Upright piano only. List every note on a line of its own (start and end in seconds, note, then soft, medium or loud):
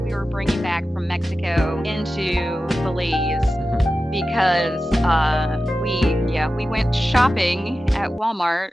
0.00 1.54 D4 medium
0.00 1.54 F4 soft
0.00 1.55 G#4 medium
0.00 1.55 C5 medium
1.58 6.00 C#4 medium
1.58 5.99 F4 soft
1.58 6.00 G4 medium
1.58 5.99 A#4 medium
6.03 8.18 C4 soft
6.03 8.18 D4 soft
6.03 8.18 F4 soft
6.03 8.18 G#4 medium